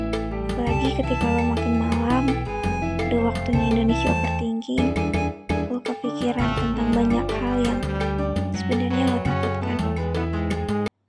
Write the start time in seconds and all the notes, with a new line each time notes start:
Already playing: A1 E3 E4 E5
0.13 cowbell, high conga, low agogo, claves
0.31 G3 G4 A4, high conga
0.49 cowbell, high conga, low timbale, low agogo
0.67 C2 G3 G4 A4 A5, low conga, low agogo, claves
0.85 G5, cowbell, high conga, low agogo
1.03 E3 E4 E5 A5, high conga
1.21 E2 G3 G4 A4, cowbell, high conga, low timbale, low agogo
1.38 low agogo, claves
1.57 E3 E4 E5 G#5, cowbell, high conga
1.74 high conga, low agogo
1.92 G#3 G#4 B4, cowbell, high conga, low timbale, low agogo, claves
2.10 B1 E3 E4 E5 G#5, cowbell, high conga
2.28 G5, cowbell, high conga, low agogo, claves
2.45 G#1 G#3 G#4 B4 G#5, high conga, low agogo
2.63 F1, cowbell, high conga, low timbale, low agogo
2.82 E3 E4 E5
2.99 F5, cowbell, high conga, low agogo, claves
3.18 A3 A4 C5, high conga
3.35 cowbell, high conga, low timbale, low agogo
3.53 C2 A3 A4 C5 A5, low conga, low agogo, claves
3.71 G5, cowbell, low agogo
3.89 E3 E4 E5 A5, high conga
4.06 E2 A3 A4 C5, cowbell, high conga, low timbale, low agogo
4.24 low agogo, claves
4.78 E2 D4 E4 G#4 G#5, cowbell, high conga, high timbale, claves
4.95 E2 D4 E4 G#4 G#5, cowbell, high conga, high timbale, claves
5.13 E2 D4 E4 G#4 G#5, cowbell, high conga, high timbale, claves
5.49 E2 D4 E4 G#4 G#5, cowbell, high conga, high timbale, claves
5.85 cowbell, high conga, low agogo, claves
6.03 D3 D4 D5 D6, high conga
6.21 D3 D4, cowbell, high conga, low timbale, low agogo
6.39 A1 A2 A3 F4 F5 F6, low conga, low agogo, claves
6.56 cowbell, high conga, low conga, low agogo
6.74 G#2 G#3 A3 A4 A5, high conga
6.92 G1 G2 G3, cowbell, high conga, low timbale, low agogo
7.10 F3 D4 F4 D5 D6, high conga, low agogo, claves
7.28 A2 G3 A3 G4 G5, cowbell, high conga
7.47 G2 G3, high conga, low agogo
7.64 C4 C5 C6, cowbell, high conga, low timbale, low agogo, claves
7.82 D2 G2 G3, cowbell, high conga
8.00 G4 G5 G6, cowbell, high conga, low agogo, claves
8.18 D4 D5 D6, high conga, low agogo
8.36 F#2, cowbell, high conga, low timbale, low agogo
8.54 F#3 F#4 F#5, high conga
8.71 cowbell, high conga, low agogo, claves
8.90 F#2 F#3 B3 B4 B5, high conga
9.07 cowbell, high conga, low timbale, low agogo
9.25 F#2 C#3 C#4 F#4 F#5 F#6, low conga, low agogo, claves
9.43 cowbell, high conga, low agogo
9.61 B2 A3 B3 A4 A5, high conga
9.79 E2 A2 A3, cowbell, high conga, low timbale, low agogo
9.96 G#2 G#3 B3 B4 B5, low agogo, claves
10.15 B2 E3 B3 E4 E5, cowbell, high conga
10.33 G#2 G#3, high conga, low agogo
10.50 G#3 G#4 G#5, cowbell, high conga, low timbale, low agogo, claves
10.68 G#2 G#3, cowbell, high conga